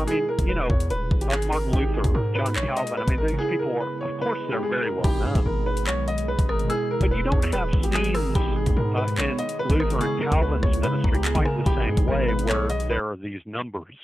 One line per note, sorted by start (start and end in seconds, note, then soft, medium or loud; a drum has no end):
0.02 1.66 B2 medium
0.02 1.69 G#3 medium
0.07 1.71 E4 medium
0.07 0.24 G#4 loud
0.07 closed hi-hat medium
0.13 1.73 G#4 medium
0.29 0.45 A#4 medium
0.39 0.61 E1 loud
0.39 kick medium
0.39 closed hi-hat medium
0.49 0.66 B4 medium
0.59 0.69 D#1 loud
0.69 0.92 E2 loud
0.69 0.86 C#5 medium
0.69 kick medium
0.80 closed hi-hat medium
0.90 1.10 D#1 loud
0.90 1.20 B4 medium
0.90 closed hi-hat medium
1.11 1.71 G#1 loud
1.11 kick medium
1.21 1.30 G4 medium
1.21 closed hi-hat medium
1.32 1.49 G#4 medium
1.32 clap loud
1.42 closed hi-hat medium
1.53 1.69 A#4 medium
1.53 open hi-hat medium
1.68 3.33 B2 medium
1.68 3.34 G#3 medium
1.73 2.03 G#1 loud
1.73 3.36 D#4 medium
1.73 1.90 G4 medium
1.73 kick loud
1.73 closed hi-hat medium
1.79 3.38 G#4 medium
1.94 2.11 G#4 medium
2.04 2.14 D#2 loud
2.04 kick medium
2.04 closed hi-hat medium
2.15 2.58 G#2 loud
2.15 2.31 A#4 medium
2.35 2.52 B4 medium
2.46 closed hi-hat medium
2.56 2.66 A#1 loud
2.56 2.73 C#5 medium
2.56 clap loud
2.77 2.93 D#5 medium
2.77 closed hi-hat medium
2.87 closed hi-hat medium
2.97 3.14 B4 medium
3.08 3.37 G#1 loud
3.08 kick medium
3.08 closed hi-hat medium
3.18 3.35 A#4 medium
3.28 closed hi-hat medium
3.33 4.98 C#3 medium
3.33 5.00 B3 medium
3.39 5.02 E4 medium
3.39 3.55 G#4 loud
3.39 swell medium
3.45 5.04 G#4 medium
3.59 3.76 A#4 medium
3.80 3.97 B4 medium
4.01 4.17 C#5 medium
4.22 4.51 B4 medium
4.52 4.61 G4 medium
4.63 4.80 G#4 medium
4.84 5.00 A#4 medium
4.99 6.63 B2 medium
4.99 6.65 G#3 medium
5.04 5.26 G#1 loud
5.04 6.68 D#3 medium
5.04 13.00 G#3 medium
5.04 6.68 B3 medium
5.04 6.67 D#4 medium
5.04 5.21 G4 loud
5.04 9.97 G#4 medium
5.04 6.45 B5 loud
5.04 kick loud
5.04 closed hi-hat medium
5.04 crash loud
5.10 6.69 G#4 medium
5.25 5.35 G#2 loud
5.25 5.42 G#4 medium
5.35 5.45 G#1 loud
5.35 kick medium
5.35 closed hi-hat medium
5.46 5.89 G#1 loud
5.46 5.62 A#4 medium
5.66 5.83 B4 medium
5.77 closed hi-hat medium
5.87 6.36 B1 loud
5.87 6.04 C#5 loud
5.87 clap loud
6.08 6.24 D#5 medium
6.08 closed hi-hat medium
6.18 closed hi-hat medium
6.28 6.45 B4 medium
6.39 6.68 G#1 loud
6.39 kick medium
6.39 closed hi-hat medium
6.49 6.66 A#4 medium
6.49 6.69 D#6 medium
6.49 cross-stick medium
6.59 closed hi-hat medium
6.64 8.28 B2 medium
6.64 8.31 G#3 medium
6.70 8.34 E3 medium
6.70 13.00 B3 medium
6.70 8.33 E4 medium
6.70 6.86 G#4 loud
6.70 7.90 E6 loud
6.70 closed hi-hat medium
6.75 8.35 G#4 medium
6.91 7.07 A#4 medium
7.01 7.23 E1 loud
7.01 kick medium
7.01 closed hi-hat medium
7.11 7.28 B4 medium
7.22 7.31 D#1 loud
7.32 7.54 E2 loud
7.32 7.48 C#5 medium
7.32 kick loud
7.42 closed hi-hat medium
7.52 7.72 D#1 loud
7.52 7.82 B4 medium
7.52 closed hi-hat medium
7.73 8.33 G#1 loud
7.73 kick medium
7.83 7.92 G4 medium
7.83 closed hi-hat medium
7.94 8.11 G#4 medium
7.94 8.14 D#6 medium
7.94 clap loud
8.04 closed hi-hat medium
8.15 8.31 A#4 medium
8.15 8.34 E6 medium
8.15 cross-stick medium
8.15 open hi-hat medium
8.30 9.95 B2 medium
8.30 9.97 G#3 medium
8.35 8.65 G#1 loud
8.35 9.99 D#3 medium
8.35 9.99 D#4 medium
8.35 8.52 G4 loud
8.35 9.76 B5 loud
8.35 kick loud
8.35 closed hi-hat medium
8.41 10.00 G#4 medium
8.56 8.73 G#4 medium
8.66 8.76 D#2 loud
8.66 kick medium
8.66 closed hi-hat medium
8.77 9.19 G#2 loud
8.77 8.93 A#4 medium
8.97 9.14 B4 medium
9.08 closed hi-hat medium
9.18 9.28 A#1 loud
9.18 9.35 C#5 medium
9.18 clap loud
9.39 9.55 D#5 medium
9.39 closed hi-hat medium
9.49 closed hi-hat medium
9.59 9.76 B4 loud
9.70 9.99 G#1 loud
9.70 kick loud
9.70 closed hi-hat medium
9.80 9.97 A#4 medium
9.80 10.00 D#6 medium
9.80 cross-stick medium
9.90 closed hi-hat medium
9.95 11.60 C#3 medium
9.95 11.62 B3 medium
10.01 11.65 C#3 medium
10.01 11.65 E4 medium
10.01 11.64 E4 medium
10.01 10.18 G#4 loud
10.01 10.79 C#6 loud
10.01 closed hi-hat medium
10.07 11.66 G#4 medium
10.21 10.38 A#4 medium
10.32 10.62 C#2 loud
10.32 kick medium
10.32 closed hi-hat medium
10.42 10.59 B4 medium
10.63 10.85 C#2 loud
10.63 10.80 C#5 medium
10.63 kick loud
10.63 cross-stick medium
10.73 closed hi-hat medium
10.83 11.03 C#3 loud
10.83 11.13 B4 medium
10.83 11.03 B5 medium
10.83 closed hi-hat medium
11.04 11.34 C#2 loud
11.04 11.43 A#5 medium
11.04 kick medium
11.15 11.23 G4 medium
11.15 closed hi-hat soft
11.25 11.42 G#4 medium
11.25 clap loud
11.25 closed hi-hat medium
11.35 11.65 C#3 loud
11.35 kick loud
11.35 closed hi-hat medium
11.45 11.62 A#4 medium
11.45 11.65 G#5 medium
11.45 cross-stick medium
11.61 13.00 B2 medium
11.61 13.00 G#3 medium
11.66 11.89 G#1 loud
11.66 13.00 D#3 medium
11.66 13.00 D#4 medium
11.66 11.83 G4 loud
11.66 13.00 G#4 medium
11.66 13.00 B5 loud
11.66 kick loud
11.66 closed hi-hat medium
11.72 13.00 G#4 medium
11.87 11.97 G#2 loud
11.87 12.04 G#4 medium
11.97 12.07 G#1 loud
11.97 kick medium
11.97 closed hi-hat medium
12.08 12.51 G#1 loud
12.08 12.24 A#4 medium
12.28 12.45 B4 medium
12.39 closed hi-hat medium
12.49 12.98 B1 loud
12.49 12.66 C#5 loud
12.49 clap loud
12.70 12.86 D#5 medium
12.70 closed hi-hat medium
12.80 closed hi-hat medium
12.90 13.00 B4 medium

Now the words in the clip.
I mean, you know, uh, Martin Luther or John Calvin. I mean, these people are, of course, they're very well known. But you don't have scenes uh, in Luther and Calvin's ministry quite the same way where there are these numbers